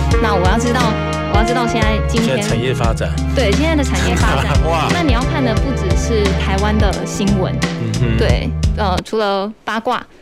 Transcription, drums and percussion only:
0.11 kick loud
0.11 closed hi-hat medium
0.45 kick loud
0.45 closed hi-hat medium
0.67 closed hi-hat medium
0.80 cross-stick medium
0.80 snare loud
0.80 closed hi-hat medium
1.13 closed hi-hat medium
1.34 kick medium
1.48 closed hi-hat loud
1.82 kick loud
1.82 closed hi-hat medium
2.16 cross-stick medium
2.16 snare loud
2.16 closed hi-hat medium
2.48 closed hi-hat medium
2.84 kick loud
2.84 closed hi-hat medium
3.18 closed hi-hat medium
3.39 closed hi-hat medium
3.52 cross-stick medium
3.52 snare loud
3.52 closed hi-hat medium
3.86 closed hi-hat medium
4.20 kick medium
4.20 closed hi-hat medium
4.55 kick loud
4.55 closed hi-hat medium
4.89 cross-stick loud
4.89 snare loud
4.89 closed hi-hat medium
5.09 kick medium
5.21 closed hi-hat medium
5.57 kick loud
5.57 closed hi-hat medium
5.90 kick loud
5.90 closed hi-hat medium
6.25 cross-stick medium
6.25 snare loud
6.25 closed hi-hat medium
6.58 closed hi-hat medium
6.80 kick loud
6.93 closed hi-hat medium
7.27 closed hi-hat medium
7.62 cross-stick medium
7.62 snare loud
7.62 closed hi-hat medium
7.94 closed hi-hat medium
8.29 kick loud
8.29 closed hi-hat medium
8.63 kick loud
8.63 closed hi-hat medium

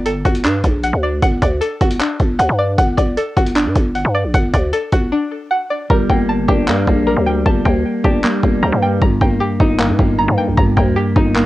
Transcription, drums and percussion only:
0.06 closed hi-hat medium
0.25 kick medium
0.25 closed hi-hat medium
0.35 closed hi-hat medium
0.44 clap loud
0.44 closed hi-hat medium
0.64 kick loud
0.64 closed hi-hat medium
0.83 closed hi-hat medium
1.22 kick loud
1.22 closed hi-hat medium
1.42 kick medium
1.42 closed hi-hat medium
1.61 closed hi-hat medium
1.81 kick medium
1.81 closed hi-hat medium
1.91 closed hi-hat medium
2.00 clap loud
2.00 closed hi-hat medium
2.20 kick loud
2.20 closed hi-hat medium
2.39 closed hi-hat medium
2.78 kick loud
2.78 closed hi-hat medium
2.98 kick medium
2.98 closed hi-hat medium
3.17 closed hi-hat medium
3.37 kick medium
3.37 closed hi-hat medium
3.46 closed hi-hat medium
3.56 clap loud
3.56 closed hi-hat medium
3.75 kick medium
3.75 closed hi-hat medium
3.95 closed hi-hat medium
4.34 kick loud
4.34 closed hi-hat medium
4.54 kick medium
4.54 closed hi-hat medium
4.73 closed hi-hat medium
4.92 kick medium
4.92 closed hi-hat medium
5.90 kick loud
6.10 kick medium
6.48 kick medium
6.68 clap loud
6.87 kick medium
7.46 kick loud
7.65 kick medium
8.04 kick medium
8.24 clap loud
8.43 kick loud
9.02 kick loud
9.21 kick medium
9.60 kick medium
9.80 clap loud
9.99 kick loud
10.58 kick loud
10.77 kick medium
11.16 kick medium
11.36 clap loud

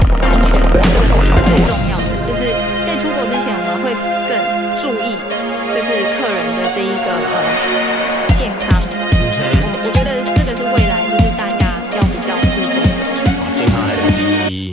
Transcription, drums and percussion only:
0.02 kick loud
0.02 closed hi-hat medium
0.33 closed hi-hat medium
0.33 shaker medium
0.43 closed hi-hat medium
0.54 shaker medium
0.64 closed hi-hat medium
0.84 snare loud
0.84 clap loud
0.84 closed hi-hat medium
1.26 closed hi-hat medium
1.36 kick medium
1.46 snare medium
1.46 closed hi-hat medium
1.57 snare medium
1.57 closed hi-hat medium
1.67 crash medium
8.29 kick medium
8.29 snare soft
8.29 closed hi-hat medium
8.61 closed hi-hat medium
8.70 kick medium
8.70 snare soft
8.70 closed hi-hat medium
8.81 shaker soft
8.91 closed hi-hat medium
9.12 kick loud
9.12 snare medium
9.12 closed hi-hat medium
9.33 shaker medium
9.53 kick loud
9.53 snare medium
9.53 closed hi-hat medium
9.74 closed hi-hat medium
9.85 closed hi-hat medium
9.85 shaker medium
9.95 kick loud
9.95 snare soft
9.95 closed hi-hat medium
10.26 closed hi-hat medium
10.26 shaker medium
10.36 kick loud
10.36 snare medium
10.36 closed hi-hat medium
10.47 shaker soft
10.57 closed hi-hat medium
10.77 kick medium
10.77 snare medium
10.77 closed hi-hat medium
11.19 kick loud
11.19 snare medium
11.19 closed hi-hat medium
11.40 closed hi-hat soft
11.50 closed hi-hat medium
11.60 kick medium
11.60 snare medium
11.60 closed hi-hat medium
11.92 closed hi-hat medium
12.02 kick medium
12.02 snare medium
12.02 closed hi-hat medium
12.12 shaker soft
12.22 closed hi-hat soft
12.43 kick loud
12.43 snare medium
12.43 closed hi-hat medium
12.64 shaker medium
12.84 kick loud
12.84 snare medium
12.84 closed hi-hat medium
13.05 closed hi-hat soft
13.16 closed hi-hat medium
13.16 shaker medium
13.26 kick loud
13.26 snare medium
13.26 closed hi-hat medium
13.57 closed hi-hat medium
13.57 shaker medium
13.67 kick loud
13.67 snare medium
13.67 closed hi-hat medium
13.78 shaker soft
13.88 closed hi-hat soft
14.08 kick loud
14.08 snare medium
14.08 closed hi-hat medium

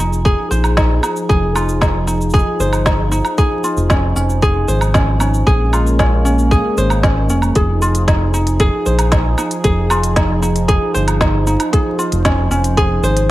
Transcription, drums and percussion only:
0.13 shaker soft
0.25 kick loud
0.25 shaker soft
0.51 shaker medium
0.64 low woodblock medium
0.64 shaker soft
0.77 kick loud
0.77 snare loud
0.77 shaker soft
1.03 low woodblock medium
1.03 shaker medium
1.16 shaker soft
1.30 kick loud
1.30 shaker soft
1.56 low woodblock medium
1.56 shaker medium
1.69 shaker soft
1.82 kick medium
1.82 snare loud
1.82 shaker soft
2.08 shaker medium
2.21 shaker soft
2.30 kick loud
2.30 shaker soft
2.34 shaker soft
2.39 shaker soft
2.60 shaker medium
2.73 low woodblock medium
2.73 shaker soft
2.86 kick medium
2.86 snare loud
2.86 shaker soft
3.12 shaker medium
3.25 low woodblock medium
3.25 shaker soft
3.38 kick loud
3.38 shaker soft
3.64 shaker medium
3.77 shaker soft
3.90 kick loud
3.90 snare loud
3.90 shaker soft
4.16 shaker medium
4.30 shaker soft
4.42 kick loud
4.42 shaker soft
4.68 shaker medium
4.81 low woodblock medium
4.81 shaker soft
4.94 kick medium
4.94 snare loud
4.94 shaker soft
5.20 low woodblock medium
5.20 shaker medium
5.34 shaker soft
5.47 kick loud
5.47 shaker soft
5.73 low woodblock medium
5.73 shaker medium
5.87 shaker soft
5.99 kick medium
5.99 snare medium
5.99 shaker soft
6.26 shaker medium
6.39 shaker soft
6.51 kick loud
6.51 shaker soft
6.78 shaker medium
6.90 low woodblock medium
6.90 shaker soft
7.03 kick loud
7.03 snare medium
7.03 shaker soft
7.30 shaker medium
7.42 low woodblock medium
7.42 shaker soft
7.55 kick loud
7.55 closed hi-hat soft
7.55 shaker soft
7.82 shaker medium
7.95 closed hi-hat soft
7.95 shaker soft
8.08 kick medium
8.08 snare medium
8.08 closed hi-hat soft
8.08 shaker soft
8.34 shaker medium
8.47 closed hi-hat soft
8.47 shaker soft
8.60 kick loud
8.60 closed hi-hat soft
8.60 shaker soft
8.86 shaker medium
8.99 closed hi-hat medium
8.99 low woodblock medium
8.99 shaker soft
9.12 kick loud
9.12 snare loud
9.12 closed hi-hat soft
9.12 shaker soft
9.38 low woodblock medium
9.38 shaker medium
9.51 closed hi-hat soft
9.51 shaker soft
9.64 kick loud
9.64 closed hi-hat soft
9.64 shaker soft
9.90 low woodblock medium
9.90 shaker medium
10.03 closed hi-hat medium
10.03 shaker soft
10.16 kick medium
10.16 snare medium
10.16 closed hi-hat soft
10.16 shaker soft
10.43 shaker medium
10.56 closed hi-hat medium
10.56 shaker soft
10.69 kick loud
10.69 closed hi-hat soft
10.69 shaker soft
10.95 shaker medium
11.08 closed hi-hat medium
11.08 low woodblock medium
11.08 shaker soft
11.21 kick loud
11.21 snare loud
11.21 shaker soft
11.47 shaker medium
11.60 closed hi-hat medium
11.60 low woodblock medium
11.60 shaker soft
11.73 kick loud
11.73 closed hi-hat soft
11.73 shaker soft
11.99 shaker medium
12.12 closed hi-hat medium
12.12 shaker soft
12.25 kick medium
12.25 snare loud
12.25 closed hi-hat soft
12.25 shaker soft
12.52 shaker medium
12.64 closed hi-hat medium
12.64 shaker soft
12.77 kick loud
12.77 closed hi-hat soft
12.77 shaker soft
13.04 shaker medium
13.17 closed hi-hat medium
13.17 shaker soft

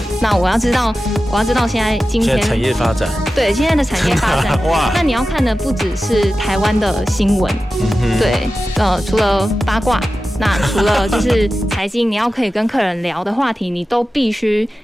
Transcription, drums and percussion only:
0.10 open hi-hat loud
0.21 closed hi-hat soft
0.31 kick loud
0.31 closed hi-hat medium
0.42 closed hi-hat soft
0.52 open hi-hat loud
0.63 closed hi-hat soft
0.73 kick loud
0.73 clap loud
0.73 closed hi-hat medium
0.84 closed hi-hat soft
0.95 open hi-hat loud
1.05 closed hi-hat soft
1.16 kick loud
1.16 closed hi-hat medium
1.26 closed hi-hat soft
1.37 open hi-hat loud
1.58 kick loud
1.58 clap loud
1.58 closed hi-hat medium
1.69 closed hi-hat soft
1.79 open hi-hat loud
1.90 closed hi-hat soft
2.00 kick loud
2.00 closed hi-hat medium
2.11 closed hi-hat soft
2.21 open hi-hat loud
2.32 closed hi-hat soft
2.42 kick loud
2.42 clap loud
2.42 closed hi-hat medium
2.53 closed hi-hat soft
2.64 open hi-hat loud
2.74 closed hi-hat soft
2.85 kick loud
2.85 closed hi-hat medium
2.95 closed hi-hat soft
3.06 open hi-hat loud
3.16 closed hi-hat soft
3.27 kick loud
3.27 clap loud
3.27 closed hi-hat medium
3.38 closed hi-hat soft
3.48 open hi-hat loud
3.59 closed hi-hat soft
3.69 kick loud
3.69 closed hi-hat medium
3.80 closed hi-hat soft
3.90 open hi-hat loud
4.01 closed hi-hat soft
4.12 kick loud
4.12 clap loud
4.12 closed hi-hat medium
4.22 closed hi-hat soft
4.33 open hi-hat loud
4.43 closed hi-hat soft
4.54 kick loud
4.54 closed hi-hat medium
4.64 closed hi-hat soft
4.75 open hi-hat loud
4.85 closed hi-hat soft
4.96 kick loud
4.96 clap loud
4.96 closed hi-hat medium
5.07 closed hi-hat soft
5.17 open hi-hat loud
5.28 closed hi-hat soft
5.38 kick loud
5.38 closed hi-hat loud
5.49 closed hi-hat soft
5.59 open hi-hat loud
5.70 closed hi-hat soft
5.80 kick loud
5.80 clap loud
5.80 closed hi-hat medium
5.91 closed hi-hat soft
6.02 open hi-hat loud
6.12 closed hi-hat soft
6.23 kick loud
6.23 closed hi-hat medium
6.33 closed hi-hat soft
6.44 open hi-hat loud
6.54 closed hi-hat soft
6.65 kick loud
6.65 clap loud
6.65 closed hi-hat medium
6.76 closed hi-hat soft
6.86 open hi-hat loud
6.97 closed hi-hat soft
7.07 kick loud
7.07 closed hi-hat loud
7.18 closed hi-hat soft
7.28 open hi-hat loud
7.39 closed hi-hat soft
7.50 kick loud
7.50 clap loud
7.50 closed hi-hat loud
7.60 closed hi-hat soft
7.71 open hi-hat loud
7.92 kick loud
7.92 closed hi-hat loud
8.02 closed hi-hat soft
8.13 open hi-hat loud
8.23 closed hi-hat soft
8.34 kick loud
8.34 clap loud
8.34 closed hi-hat medium
8.45 closed hi-hat soft
8.55 open hi-hat loud
8.66 closed hi-hat soft
8.76 kick loud
8.76 closed hi-hat loud
8.76 crash medium
8.87 closed hi-hat soft
8.97 open hi-hat loud
9.08 closed hi-hat soft
9.19 kick loud
9.19 clap loud
9.19 closed hi-hat loud
9.29 closed hi-hat soft
9.40 open hi-hat loud
9.50 closed hi-hat soft
9.61 kick loud
9.61 closed hi-hat loud
9.71 closed hi-hat soft
9.82 open hi-hat loud
9.92 closed hi-hat soft
10.03 kick loud
10.03 clap loud
10.03 closed hi-hat loud
10.14 closed hi-hat soft
10.24 open hi-hat loud
10.35 closed hi-hat soft
10.45 kick loud
10.45 closed hi-hat medium
10.56 closed hi-hat soft
10.66 open hi-hat loud
10.77 closed hi-hat soft
10.88 kick loud
10.88 clap loud
10.88 closed hi-hat medium
10.98 closed hi-hat soft
11.09 open hi-hat loud
11.19 closed hi-hat soft
11.30 kick loud
11.30 closed hi-hat loud
11.40 closed hi-hat soft
11.51 open hi-hat loud
11.61 closed hi-hat soft
11.72 kick loud
11.72 clap loud
11.72 closed hi-hat medium

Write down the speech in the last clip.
那我要知道，我要知道现在今天在产业发展，对，现在的产业发展， 哇，那你要看的不只是台湾的新闻，嗯哼，对，呃，除了八卦。那除了就是财经，你要可以跟客人聊的话题，你都必须